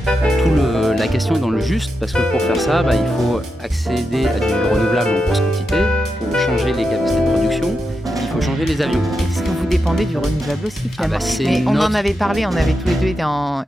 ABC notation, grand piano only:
X:1
M:4/4
L:1/8
Q:"Swing" 1/4=229
K:C
V:1 name="Grand piano"
z [G,B,DE]2 [G,B,DG] z4 | z [A,_B,DF] z [G,B,DG] z4 | z2 [G,A,CE] z3 [G,A,CE]2 | z4 z [G,_B,_DF] z [A,CEG] |
z2 [A,CEF] z4 z | z6 z [G,B,DE] | z4 z [G,B,DE]2 [G,_B,DE] | z4 z [G,^B,^C^E]2 [D,,^E,A,B,D] |
z3 [F,A,CE]2 [F,A,CE] z [G,B,DE]- | [G,B,DE]2 z [G,B,DE] z [G,B,DG] z2 | z4 z [A,B,EF] z [_A,B,_EF] | z4 z [_A,_C_EF] z [=C,G,_CDG] |
[G,B,DE] z [G,B,DE] z4 z |]